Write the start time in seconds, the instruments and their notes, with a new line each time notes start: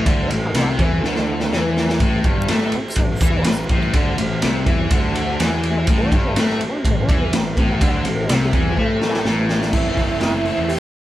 Already playing: tonewheel organ E3 C4 A4 C5
0.06 picked electric bass D2, overdriven electric guitar D3, kick, ride
0.30 picked electric bass A1, overdriven electric guitar A2, ride
0.54 picked electric bass C2, overdriven electric guitar C3, snare, ride
0.79 picked electric bass E2, overdriven electric guitar E3, kick, ride
1.02 picked electric bass D2, overdriven electric guitar D3, snare
1.16 snare
1.40 snare
1.51 picked electric bass E2, overdriven electric guitar E3, snare
1.77 snare
1.89 snare
2.00 picked electric bass A1, overdriven electric guitar A2, tonewheel organ G4, kick, ride
2.24 picked electric bass G1, overdriven electric guitar G2, kick, ride
2.48 picked electric bass A2, overdriven electric guitar A3, snare, ride
2.61 snare
2.72 muted overdriven electric guitar stroke, muted picked electric bass stroke, ride
2.96 picked electric bass A1, overdriven electric guitar A2, kick, ride
3.20 picked electric bass E2, overdriven electric guitar E3, kick, ride
3.44 picked electric bass A1, overdriven electric guitar A2, snare, ride
3.69 picked electric bass A1, overdriven electric guitar A2, kick, ride
3.93 picked electric bass D2, overdriven electric guitar D3, kick, ride
4.18 picked electric bass A1, overdriven electric guitar A2, ride
4.42 picked electric bass C2, overdriven electric guitar C3, snare, ride
4.66 picked electric bass E2, overdriven electric guitar E3, kick, ride
4.90 picked electric bass D2, overdriven electric guitar D3, kick, ride
5.15 ride
5.40 picked electric bass E2, overdriven electric guitar E3, snare, ride
5.63 ride
5.87 picked electric bass A1, overdriven electric guitar A2, kick, ride
6.12 picked electric bass G1, overdriven electric guitar G2, kick, ride
6.36 picked electric bass A2, overdriven electric guitar A3, snare, ride
6.49 snare
6.61 muted picked electric bass stroke, muted overdriven electric guitar stroke, ride
6.85 picked electric bass A1, overdriven electric guitar A2, kick, ride
7.09 picked electric bass E2, overdriven electric guitar E3, kick, ride
7.33 picked electric bass A1, overdriven electric guitar A2, snare, ride
7.57 picked electric bass A1, overdriven electric guitar A2, kick, ride
7.81 picked electric bass D2, overdriven electric guitar D3, kick, ride
8.05 picked electric bass A1, overdriven electric guitar A2, ride
8.29 picked electric bass C2, overdriven electric guitar C3, snare, ride
8.42 snare
8.53 picked electric bass E2, overdriven electric guitar E3, kick, ride
8.77 picked electric bass A2, overdriven electric guitar A3, kick
9.02 snare
9.14 snare
9.25 picked electric bass A1, overdriven electric guitar A2, snare
9.49 snare
9.62 snare
9.72 picked electric bass A1, overdriven electric guitar A2 E3 A3 C4 E4, transistor combo organ E4, tonewheel organ A4 C5 E5 C6, kick, crash
9.86 picked electric bass F#1
9.96 overdriven electric guitar A3 C4 E4, kick, open hi-hat
10.20 picked electric bass F#1, overdriven electric guitar A2 E3 A3 C4 E4, snare, open hi-hat
10.45 overdriven electric guitar A3 C4 E4, open hi-hat
10.58 picked electric bass E2
10.68 overdriven electric guitar E3 A3 C4 E4, transistor combo organ G4, open hi-hat